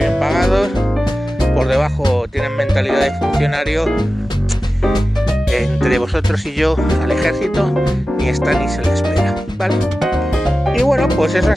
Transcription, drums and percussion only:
0.29 snare
0.42 snare, hi-hat pedal
0.63 snare
0.74 brush sweep, snare
1.06 snare, hi-hat pedal
1.27 snare
1.39 snare, hi-hat pedal
1.60 snare
1.72 brush sweep, snare
2.04 snare, hi-hat pedal
2.37 snare
2.69 brush sweep, snare
3.00 snare, hi-hat pedal
3.21 snare
3.33 snare, hi-hat pedal
3.53 snare
3.65 brush sweep, snare
3.98 snare
4.30 snare, hi-hat pedal
4.50 snare
4.62 brush sweep, snare
4.95 snare, hi-hat pedal
5.15 snare
5.27 snare, hi-hat pedal
5.47 kick, crash
5.59 brush sweep
5.92 snare
6.12 kick
6.24 snare, hi-hat pedal
6.45 snare
6.57 brush sweep, snare
6.89 snare, hi-hat pedal
7.09 snare
7.21 snare, hi-hat pedal
7.42 snare
7.54 brush sweep, snare
7.86 snare, hi-hat pedal
8.19 snare
8.51 brush sweep, snare
8.83 snare, hi-hat pedal
9.04 snare
9.16 snare, hi-hat pedal
9.36 snare
9.49 brush sweep, snare
9.59 snare
9.70 snare
9.80 floor tom, hi-hat pedal
9.91 floor tom
10.01 mid tom
10.12 snare
10.32 kick, crash
10.45 brush sweep, snare
10.77 snare, hi-hat pedal
10.97 snare
11.10 snare, hi-hat pedal
11.29 snare
11.42 brush sweep, snare

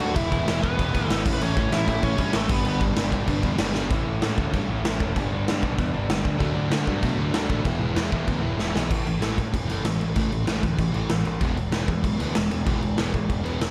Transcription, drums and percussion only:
0.00 crash
0.16 kick, crash
0.32 kick, crash
0.48 snare, crash
0.64 kick, crash
0.79 kick, crash
0.95 kick, crash
1.10 snare, crash
1.26 kick, crash
1.41 crash
1.57 kick, crash
1.72 snare, crash
1.88 kick, crash
2.03 kick, crash
2.18 kick, crash
2.33 snare, crash
2.49 kick, crash
2.65 crash
2.81 kick, crash
2.96 snare, crash
3.12 kick, crash
3.27 kick, crash
3.43 kick, crash
3.58 snare, crash
3.75 snare
3.91 kick, crash
4.22 snare, crash
4.38 kick
4.54 kick, crash
4.85 snare, crash
5.00 kick
5.16 kick, crash
5.48 snare, crash
5.63 kick
5.79 kick, crash
6.10 snare, crash
6.25 kick
6.40 kick, crash
6.71 snare, crash
6.87 kick
7.03 kick, crash
7.34 snare, crash
7.50 kick
7.65 kick, crash
7.96 snare, crash
8.12 kick
8.28 kick, crash
8.59 snare
8.76 snare
8.91 kick, crash
9.07 crash
9.22 snare, crash
9.38 kick, crash
9.54 kick, crash
9.70 crash
9.85 snare, crash
10.01 crash
10.16 kick, crash
10.32 crash
10.47 snare, crash
10.63 kick, crash
10.78 kick, crash
10.94 crash
11.09 snare, crash
11.25 crash
11.41 kick, crash
11.57 crash
11.72 snare, crash
11.88 kick, crash
12.04 kick, crash
12.20 crash
12.35 snare, crash
12.51 crash
12.66 kick, crash
12.82 crash
12.98 snare, crash
13.14 kick, crash
13.30 kick, crash
13.46 crash
13.61 snare, crash

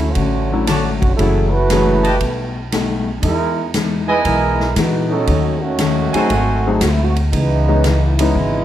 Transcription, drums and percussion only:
0.15 kick, ride
0.67 snare, hi-hat pedal, ride
1.02 kick, ride
1.19 kick, ride
1.70 snare, hi-hat pedal, ride
2.05 ride
2.21 kick, ride
2.72 snare, hi-hat pedal, ride
3.23 kick, ride
3.74 snare, hi-hat pedal, ride
4.25 kick, ride
4.60 snare
4.76 snare, hi-hat pedal, ride
5.27 kick, ride
5.79 snare, hi-hat pedal, ride
6.14 ride
6.30 kick, ride
6.81 snare, hi-hat pedal, ride
7.16 ride
7.33 kick, ride
7.84 snare, hi-hat pedal, ride
8.19 ride
8.35 kick

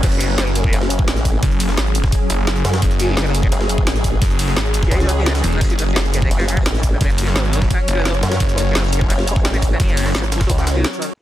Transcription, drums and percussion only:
0.03 kick, closed hi-hat, ride, crash
0.12 ride, shaker
0.21 closed hi-hat, ride, shaker
0.38 snare, closed hi-hat, ride
0.47 shaker
0.55 closed hi-hat, ride, shaker
0.64 kick
0.73 closed hi-hat, ride
0.82 snare
0.90 closed hi-hat, ride, shaker
0.99 kick
1.08 snare, closed hi-hat, ride
1.16 snare, shaker
1.25 kick, open hi-hat, ride, shaker
1.43 kick, closed hi-hat, ride
1.51 shaker
1.60 closed hi-hat, open hi-hat, shaker
1.69 snare
1.77 snare, closed hi-hat, ride
1.86 shaker
1.95 closed hi-hat, ride, shaker
2.04 kick, cross-stick, snare
2.12 kick, closed hi-hat, ride
2.30 closed hi-hat, ride, shaker
2.47 snare, closed hi-hat, ride
2.56 ride, shaker
2.65 snare, open hi-hat, ride, shaker
2.73 cross-stick, snare, ride
2.82 kick, closed hi-hat, ride
2.91 ride, shaker
3.00 closed hi-hat, ride, shaker
3.17 snare, closed hi-hat, ride
3.26 shaker
3.35 closed hi-hat, ride, shaker
3.43 kick
3.52 closed hi-hat, ride
3.61 snare
3.69 closed hi-hat, ride, shaker
3.78 kick
3.87 snare, closed hi-hat, ride
3.96 snare, shaker
4.04 kick, open hi-hat, ride, shaker
4.22 kick, closed hi-hat, ride
4.30 shaker
4.39 closed hi-hat, open hi-hat, shaker
4.48 snare
4.57 snare, closed hi-hat, ride
4.65 shaker
4.74 closed hi-hat, ride, shaker
4.83 kick, cross-stick, snare
4.91 kick, closed hi-hat, ride
5.00 snare, shaker
5.09 closed hi-hat, ride, shaker
5.26 snare, closed hi-hat, ride
5.35 snare, ride, shaker
5.44 open hi-hat, ride, shaker
5.53 ride
5.61 kick, closed hi-hat, ride
5.70 ride, shaker
5.79 closed hi-hat, ride, shaker
5.96 snare, closed hi-hat, ride
6.05 shaker
6.14 closed hi-hat, ride, shaker
6.22 kick
6.31 closed hi-hat, ride
6.40 snare
6.48 closed hi-hat, ride, shaker
6.57 kick
6.66 snare, closed hi-hat, ride
6.75 snare, shaker
6.83 kick, open hi-hat, ride, shaker
7.01 kick, closed hi-hat, ride
7.10 shaker
7.18 closed hi-hat, open hi-hat, shaker
7.27 snare
7.36 snare, closed hi-hat, ride
7.44 shaker
7.53 closed hi-hat, ride, shaker
7.62 kick, cross-stick, snare
7.71 kick, closed hi-hat, ride
7.88 closed hi-hat, ride, shaker
8.05 snare, closed hi-hat, ride
8.14 ride, shaker
8.23 snare, open hi-hat, ride, shaker
8.32 cross-stick, snare, ride
8.40 kick, closed hi-hat, ride
8.49 ride, shaker
8.58 closed hi-hat, ride, shaker
8.75 snare, closed hi-hat, ride
8.84 shaker
8.93 closed hi-hat, ride, shaker
9.01 kick
9.10 closed hi-hat, ride
9.19 snare
9.27 closed hi-hat, ride, shaker
9.36 kick
9.45 snare, closed hi-hat, ride
9.54 snare, shaker
9.62 kick, open hi-hat, ride, shaker
9.80 kick, closed hi-hat, ride
9.89 shaker
9.97 closed hi-hat, open hi-hat, shaker
10.06 snare
10.15 snare, closed hi-hat, ride
10.23 cross-stick, shaker
10.32 snare, closed hi-hat, ride, shaker
10.41 kick, cross-stick, snare, ride
10.50 kick, closed hi-hat, ride
10.58 snare, shaker
10.67 snare, closed hi-hat, ride, shaker
10.84 snare, closed hi-hat, ride
10.93 shaker
11.02 open hi-hat, ride, shaker

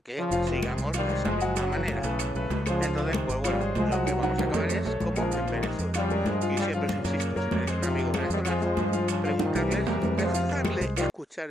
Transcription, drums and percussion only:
0.32 high conga, maracas
0.47 high conga, high timbale, maracas
0.63 high conga, high timbale, claves, maracas
0.78 maracas
0.93 high conga, high timbale, claves, maracas
1.09 high conga, maracas
1.25 high conga, high timbale, low timbale, maracas
1.41 high conga, maracas
1.56 high conga, high timbale, claves, maracas
1.72 high conga, maracas
1.88 high conga, high timbale, maracas
2.03 high conga, high timbale, maracas
2.19 high conga, high timbale, claves, maracas
2.35 high conga, maracas
2.50 high conga, high timbale, low timbale, maracas
2.66 high conga, high timbale, claves, maracas
2.82 high conga, maracas
2.98 high conga, high timbale, maracas
3.13 high conga, high timbale, claves, maracas
3.29 maracas
3.44 high conga, high timbale, claves, maracas
3.61 high conga, maracas
3.75 high conga, high timbale, low timbale, maracas
3.92 maracas
4.07 high conga, high timbale, claves, maracas
4.23 high conga, high timbale, maracas
4.38 high conga, high timbale, maracas
4.54 low timbale, maracas
4.69 high conga, low timbale, claves, maracas
4.85 high conga, low timbale, maracas
5.00 high conga, maracas
5.16 high conga, low timbale, claves, maracas
5.32 high conga, maracas
5.48 high conga, high timbale, maracas
5.63 high conga, high timbale, claves, maracas
5.79 maracas
5.94 high conga, high timbale, claves, maracas
6.10 high conga, maracas
6.26 high conga, high timbale, low timbale, maracas
6.41 high conga, maracas
6.57 high conga, high timbale, claves, maracas
6.73 high conga, maracas
6.89 high conga, high timbale, maracas
7.05 high conga, high timbale, maracas
7.20 high conga, high timbale, claves, maracas
7.36 high conga, maracas
7.51 high conga, high timbale, low timbale, maracas
7.67 high conga, high timbale, claves, maracas
7.83 high conga, maracas
7.99 high conga, high timbale, maracas
8.14 high conga, high timbale, claves, maracas
8.30 maracas
8.45 high conga, high timbale, claves, maracas
8.61 high conga, maracas
8.77 high conga, high timbale, low timbale, maracas
8.93 high conga, maracas
9.08 high conga, high timbale, claves, maracas
9.25 high conga, maracas
9.39 high conga, high timbale, maracas
9.55 high conga, high timbale, maracas
9.71 high conga, low timbale, claves, maracas
9.87 high conga, low timbale, maracas
10.02 high conga, low timbale, maracas
10.18 high conga, low timbale, claves, maracas
10.33 high conga, maracas
10.49 high conga, high timbale, maracas
10.65 high conga, high timbale, claves, maracas
10.81 maracas
10.96 high conga, high timbale, claves, maracas

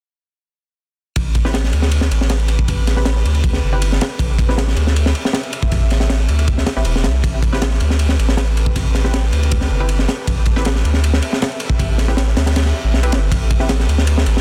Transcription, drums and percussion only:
1.16 kick, ride
1.35 kick, ride
1.45 snare
1.54 snare, ride
1.64 snare
1.73 ride
1.82 snare
1.91 ride
2.01 snare
2.11 ride
2.21 snare
2.29 snare, ride
2.40 ride
2.48 ride
2.59 kick
2.68 kick, ride
2.87 snare, ride
2.96 snare
3.05 snare, ride
3.16 snare
3.25 ride
3.35 ride
3.44 kick, ride
3.53 snare
3.82 ride
3.92 snare
4.01 snare, ride
4.19 kick, ride
4.39 kick, ride
4.49 snare
4.58 snare, ride
4.68 snare
4.76 ride
4.87 snare
4.96 ride
5.06 snare
5.15 ride
5.25 snare
5.33 snare, ride
5.43 ride
5.53 ride
5.63 kick
5.72 kick, ride
5.90 snare, ride
6.00 snare
6.10 snare, ride
6.19 snare
6.28 ride
6.39 ride
6.48 kick, ride
6.58 snare
6.66 snare, ride
6.76 snare
6.85 ride
6.96 snare
7.04 snare, ride
7.24 kick, ride
7.43 kick, ride
7.53 snare
7.62 snare, ride
7.71 snare
7.80 ride
7.90 snare
7.99 ride
8.09 snare
8.19 ride
8.28 snare
8.37 snare, ride
8.47 ride
8.57 ride
8.66 kick
8.76 kick, ride
8.95 snare, ride
9.04 snare
9.14 snare, ride
9.23 snare
9.33 ride
9.43 ride
9.52 kick, ride
9.61 snare
9.89 ride
9.99 snare
10.08 snare, ride
10.27 kick, ride
10.45 kick, ride
10.56 snare
10.65 snare, ride
10.75 snare
10.85 ride
10.94 snare
11.04 ride
11.13 snare
11.22 ride
11.33 snare
11.42 snare, ride
11.52 ride
11.60 ride
11.70 kick
11.79 kick, ride
11.98 snare, ride
12.08 snare
12.17 snare, ride
12.27 snare
12.37 snare, ride
12.46 snare, ride
12.56 snare, ride
12.66 snare
12.94 snare
13.03 ride
13.12 snare, ride
13.32 kick, ride
13.51 kick, ride
13.60 snare
13.69 snare, ride
13.79 snare
13.89 ride
13.98 snare
14.07 ride
14.18 snare
14.26 ride
14.37 snare

